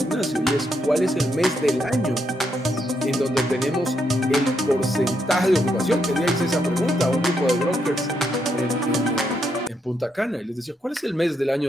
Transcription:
0.00 ambient pad C3 G4 D#5 G5, synth drone C3 G3, soft synth lead D#4, riser
0.11 synth arpeggio sound D#4, shaker
0.23 synth arpeggio sound D#5, open hi-hat, shaker
0.35 analog synth bass G1, synth arpeggio sound G5, shaker
0.47 synth arpeggio sound G4, clap, mid tom, shaker
0.59 synth arpeggio sound C4, clap, open hi-hat, shaker
0.71 soft synth lead C4, synth arpeggio sound D#4, open hi-hat, shaker
0.84 analog synth bass C2, synth arpeggio sound D#5, shaker
0.96 synth arpeggio sound C4, shaker
1.08 synth arpeggio sound D#4, shaker
1.20 analog synth bass C2, synth arpeggio sound D#5, open hi-hat, mid tom, shaker
1.32 shaker
1.44 soft synth lead B3, synth arpeggio sound D#4, clap, shaker
1.56 analog synth bass C2, synth arpeggio sound C4, shaker
1.68 synth arpeggio sound D#4, open hi-hat, shaker
1.80 synth arpeggio sound G4, shaker
1.92 analog synth bass C2, soft synth lead B3, synth arpeggio sound C4, mid tom, shaker
2.05 synth arpeggio sound D#4, shaker
2.17 synth arpeggio sound D#5, open hi-hat, shaker
2.29 analog synth bass G1, synth arpeggio sound G5, shaker
2.41 soft synth lead B3, synth arpeggio sound G4, clap, shaker
2.53 synth arpeggio sound C4, shaker
2.65 synth arpeggio sound D#4, open hi-hat, mid tom, shaker
2.77 analog synth bass C2, synth arpeggio sound D#5, shaker
2.89 synth arpeggio sound C4, shaker
3.01 synth arpeggio sound D#4, open hi-hat, shaker
3.13 analog synth bass C2, synth arpeggio sound D#5, open hi-hat, shaker
3.26 shaker
3.38 synth arpeggio sound D#4, clap, mid tom, shaker
3.50 analog synth bass C2, synth arpeggio sound C4, shaker
3.62 synth arpeggio sound D#4, open hi-hat, shaker
3.74 synth arpeggio sound G4, shaker
3.86 analog synth bass C2, soft synth lead C4, synth arpeggio sound C4, shaker
3.98 synth arpeggio sound D#4, shaker
4.10 synth arpeggio sound D#5, open hi-hat, mid tom, shaker
4.22 analog synth bass G1, synth arpeggio sound G5, shaker
4.34 synth arpeggio sound G4, clap, shaker
4.47 synth arpeggio sound C4, clap, open hi-hat, shaker
4.59 soft synth lead G3, synth arpeggio sound D#4, open hi-hat, shaker
4.71 analog synth bass C2, synth arpeggio sound D#5, shaker
4.83 synth arpeggio sound C4, mid tom, shaker
4.95 synth arpeggio sound D#4, shaker
5.07 analog synth bass C2, synth arpeggio sound D#5, open hi-hat, shaker
5.19 shaker
5.31 soft synth lead G3, synth arpeggio sound D#4, clap, shaker
5.43 analog synth bass C2, synth arpeggio sound C4, shaker
5.55 synth arpeggio sound D#4, open hi-hat, mid tom, shaker
5.68 synth arpeggio sound G4, shaker
5.80 analog synth bass C2, soft synth lead F3, synth arpeggio sound C4, shaker
5.92 synth arpeggio sound D#4, clap, shaker
6.04 synth arpeggio sound D#5, open hi-hat, shaker
6.16 analog synth bass G1, synth arpeggio sound G5, shaker
6.28 soft synth lead F3, synth arpeggio sound G4, clap, mid tom, shaker
6.40 synth arpeggio sound C4, shaker
6.52 synth arpeggio sound D#4, open hi-hat, shaker
6.64 analog synth bass C2, synth arpeggio sound D#5, shaker
6.77 synth arpeggio sound C4, shaker
6.89 synth arpeggio sound D#4, open hi-hat, shaker
7.01 analog synth bass C2, synth arpeggio sound C4, open hi-hat, mid tom, shaker
7.13 synth arpeggio sound C4, shaker
7.25 synth arpeggio sound D#4, clap, shaker
7.37 analog synth bass C2, synth arpeggio sound G5, shaker
7.49 synth arpeggio sound C5, open hi-hat, shaker
7.61 synth arpeggio sound C5, shaker
7.73 analog synth bass C2, ambient pad B3 D5, synth arpeggio sound B3, soft synth lead D4, shaker
7.85 synth arpeggio sound D4, shaker
7.98 synth arpeggio sound D5, open hi-hat, shaker
8.10 analog synth bass C2, synth arpeggio sound G5, shaker
8.22 synth arpeggio sound G4, clap, mid tom, shaker
8.34 synth arpeggio sound B3, clap, open hi-hat, shaker
8.46 soft synth lead B3, synth arpeggio sound D4, open hi-hat, shaker
8.58 analog synth bass C2, synth arpeggio sound D5, shaker
8.70 synth arpeggio sound B3, soft synth lead D4, shaker
8.82 synth arpeggio sound D4, shaker
8.94 analog synth bass C2, synth arpeggio sound D5, open hi-hat, mid tom, shaker
9.06 synth arpeggio sound G5, shaker
9.18 synth arpeggio sound G4, clap, shaker
9.30 analog synth bass C2, synth arpeggio sound B3, shaker
9.43 soft synth lead B3, synth arpeggio sound D4, open hi-hat, shaker
9.55 synth arpeggio sound D5, shaker

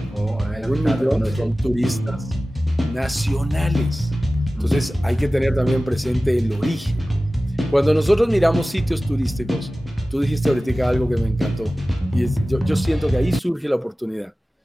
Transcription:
0.16 fingered electric bass G#1, closed hi-hat
0.27 closed hi-hat
0.40 kick, closed hi-hat
0.63 fingered electric bass A#1, closed hi-hat
0.75 snare, closed hi-hat
0.87 snare, closed hi-hat
1.11 fingered electric bass A1, kick, closed hi-hat
1.24 fingered electric bass G1, snare
1.35 fingered electric bass A1, closed hi-hat
1.58 fingered electric bass C2, kick, closed hi-hat
1.83 fingered electric bass A2, snare, closed hi-hat
2.07 fingered electric bass C2, closed hi-hat
2.31 kick, closed hi-hat
2.55 fingered electric bass D#2, closed hi-hat
2.67 snare, closed hi-hat
2.79 snare, closed hi-hat
3.02 fingered electric bass C2, kick, closed hi-hat
3.15 fingered electric bass A1, snare
3.27 fingered electric bass A#1, kick, closed hi-hat
3.51 fingered electric bass D2, kick, closed hi-hat
3.75 snare, closed hi-hat
3.99 fingered electric bass A#1, closed hi-hat
4.11 snare
4.23 fingered electric bass D2, kick, closed hi-hat
4.47 muted fingered electric bass stroke, kick, closed hi-hat
4.59 fingered electric bass D#2
4.70 fingered electric bass A#1, snare, closed hi-hat
4.95 fingered electric bass F1, kick, closed hi-hat
5.08 snare
5.19 fingered electric bass F#1, kick, closed hi-hat
5.42 fingered electric bass A#1, kick, closed hi-hat
5.67 snare, closed hi-hat
5.91 fingered electric bass F#1, closed hi-hat
6.03 snare, closed hi-hat
6.14 kick, closed hi-hat
6.38 fingered electric bass G#1, closed hi-hat
6.50 snare, closed hi-hat
6.63 snare, closed hi-hat
6.85 fingered electric bass A#1, kick, closed hi-hat
6.98 fingered electric bass F#1, snare
7.10 fingered electric bass G#1, kick, closed hi-hat
7.34 fingered electric bass B1, kick, closed hi-hat
7.58 snare, closed hi-hat
7.82 fingered electric bass G#1, closed hi-hat
7.94 snare
8.06 kick, closed hi-hat
8.29 fingered electric bass A#1, closed hi-hat
8.54 snare, closed hi-hat
8.77 fingered electric bass A1, kick, closed hi-hat
8.90 fingered electric bass G1
9.02 fingered electric bass A1, closed hi-hat
9.25 fingered electric bass C2, kick, closed hi-hat
9.49 snare, closed hi-hat
9.73 fingered electric bass A1, closed hi-hat
9.86 snare
9.98 kick, closed hi-hat
10.22 fingered electric bass A#1, closed hi-hat
10.34 closed hi-hat
10.45 snare, closed hi-hat
10.69 fingered electric bass C2, kick, open hi-hat
10.81 fingered electric bass D#1, snare
10.93 fingered electric bass F#1, kick, closed hi-hat
11.17 fingered electric bass A#1, kick, closed hi-hat
11.41 snare, closed hi-hat
11.65 fingered electric bass F#1, closed hi-hat
11.77 snare, closed hi-hat
11.89 kick, snare
12.01 fingered electric bass F#2
12.13 fingered electric bass F#2, high tom
12.25 fingered electric bass C#2, high tom
12.37 muted fingered electric bass stroke, mid tom
12.49 fingered electric bass C#2
12.61 fingered electric bass F#2, floor tom
12.73 floor tom
12.84 fingered electric bass F#1, kick, crash
13.09 fingered electric bass A#1, kick, closed hi-hat
13.33 snare, closed hi-hat

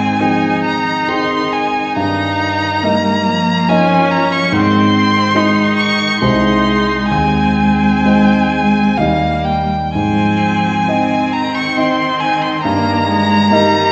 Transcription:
Already playing: grand piano G#2, cello D#3, viola C4, violin G#5
0.19 cello F3, grand piano C4 D#4 G#4, viola D#4
0.64 cello D#3, violin A#5
1.08 grand piano C4 D#4 G#4, violin C6
1.53 violin G#5
1.96 grand piano G2, cello D#3, viola D#4, violin A#5
2.83 cello G3, grand piano A#3 D#4 D#5, viola A#3
3.27 cello F3
3.68 grand piano A#3 D#4 D#5, viola C#4, violin G#5
4.11 violin A#5
4.32 violin C#6
4.51 grand piano G#2, cello D#3, viola C4, violin C6
4.93 viola C4
5.33 cello D#3, grand piano G#3 D#4 D#5, viola D#4
5.77 violin C#6
6.20 grand piano C2 G#3 D#4 C5, cello G#3, viola D#4, violin C6
7.09 grand piano D#2, cello G#3, viola C4, violin G#5
8.05 grand piano G#3 D#4 C5
8.97 grand piano D#2 G3 D#4 D#5, cello G3, viola A#3, violin F5
9.45 violin G5
9.94 grand piano G#2, cello F3, viola C4, violin G#5
10.88 cello D#3, grand piano C4 D#4 D#5, viola C4
11.33 violin A#5
11.55 violin C#6
11.76 grand piano C4 D#4 D#5, violin C6
12.20 violin G#5
12.42 violin C6
12.63 grand piano G2, viola A#3, violin A#5
13.10 viola G#3
13.51 viola G3, grand piano A#3 D#4 D#5

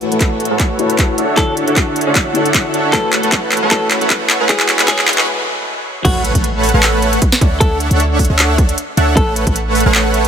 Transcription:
Already playing: string section E3 A3 F#4 A4 C#5, felt piano A3 E4 F#4 B4 C#5, riser
0.01 closed hi-hat
0.12 supersaw synth A3 A4 B4 C#5 F#5, closed hi-hat
0.21 kick, clap, closed hi-hat
0.40 closed hi-hat
0.45 closed hi-hat
0.51 supersaw synth A3 A4 B4 C#5 F#5
0.60 kick, clap, closed hi-hat
0.78 felt piano A3 E4 F#4 B4 C#5, closed hi-hat
0.90 closed hi-hat
0.98 supersaw synth F#5, kick, clap, closed hi-hat
1.18 string section D3 A4, supersaw synth D4 A4 C#5 E5 F#5, closed hi-hat
1.36 felt piano D3 D4 E4 F#4 C#5, clean electric guitar A4, kick, clap, closed hi-hat
1.57 closed hi-hat
1.68 supersaw synth D4 A4 C#5 E5 F#5, closed hi-hat
1.76 kick, clap, closed hi-hat
1.96 closed hi-hat
2.01 closed hi-hat
2.06 supersaw synth D4 A4 C#5 E5 F#5
2.15 kick, clap, closed hi-hat
2.33 felt piano D3 D4 E4 F#4 C#5, closed hi-hat
2.45 closed hi-hat
2.54 supersaw synth D4 C#5 F#5, kick, clap, closed hi-hat
2.74 supersaw synth D4 A4 C#5 E5 F#5, closed hi-hat
2.91 string section E3 C#4, felt piano A3 E4 F#4 B4, supersaw synth A3, clean electric guitar A4, kick, clap, closed hi-hat
2.95 felt piano C#5
3.13 clap, closed hi-hat
3.23 supersaw synth A3 A4 B4 C#5 F#5, closed hi-hat
3.32 kick, clap, closed hi-hat
3.52 clap, closed hi-hat
3.57 closed hi-hat
3.62 supersaw synth A3 A4 B4 C#5 F#5
3.69 felt piano A3 E4 F#4 B4, supersaw synth A3 A4 B4 F#5, clean electric guitar A4, kick, clap, closed hi-hat
3.73 felt piano C#5
3.91 clap, closed hi-hat
4.01 supersaw synth A3 A4 B4 C#5 F#5, closed hi-hat
4.10 kick, clap, closed hi-hat
4.30 clap, closed hi-hat
4.40 supersaw synth A3 A4 B4 C#5 F#5
4.47 string section E3 B3 D4 G#4 B4, felt piano G#3 E4 F#4 B4, supersaw synth G#3 G#4, clean electric guitar G#4, kick, clap, closed hi-hat
4.51 felt piano C#5
4.60 clap
4.69 clap, closed hi-hat
4.79 supersaw synth G#3 G#4 B4 C#5 F#5, clap, closed hi-hat
4.86 felt piano G#3 E4 F#4 B4, clean electric guitar G#4, kick, clap, closed hi-hat
4.90 felt piano C#5
4.99 clap
5.08 clap, closed hi-hat
5.13 closed hi-hat
5.18 supersaw synth G#3 G#4 B4 C#5 F#5, clap
5.27 swell
6.05 808-style bass A1, supersaw synth A3 A4 B4 C#5 F#5, clean electric guitar F#4, kick, closed hi-hat, crash, impact
6.25 closed hi-hat
6.35 808-style bass A1, supersaw synth A3 C#5, kick, closed hi-hat
6.44 closed hi-hat
6.63 open hi-hat
6.69 closed hi-hat
6.74 808-style bass A1, supersaw synth A3 A4 B4 C#5 F#5
6.83 clap, closed hi-hat
7.02 closed hi-hat
7.13 closed hi-hat
7.22 kick, closed hi-hat
7.32 snare
7.41 808-style bass D2, supersaw synth D4 A4 C#5 E5 F#5, kick, closed hi-hat
7.60 808-style bass D2, supersaw synth D4 A4 C#5 E5, clean electric guitar A4, kick, closed hi-hat
7.80 closed hi-hat
7.91 808-style bass D2, supersaw synth D4 A4 C#5 E5 F#5, closed hi-hat
8.00 closed hi-hat
8.19 kick, open hi-hat
8.25 closed hi-hat
8.30 808-style bass D2, supersaw synth D4 A4 C#5 E5 F#5
8.39 clap, closed hi-hat
8.58 kick, closed hi-hat
8.69 closed hi-hat
8.78 closed hi-hat
8.97 808-style bass D2, supersaw synth D4 A4 C#5 E5 F#5, closed hi-hat
9.17 808-style bass A1, supersaw synth A3 B4 C#5 F#5, clean electric guitar A4, kick, closed hi-hat
9.36 closed hi-hat
9.47 808-style bass A1, supersaw synth A3 A4 B4 C#5 F#5, kick, closed hi-hat
9.56 closed hi-hat
9.75 open hi-hat
9.80 closed hi-hat
9.86 808-style bass A1, supersaw synth A3 A4 B4 C#5 F#5
9.95 clap, closed hi-hat
10.14 closed hi-hat

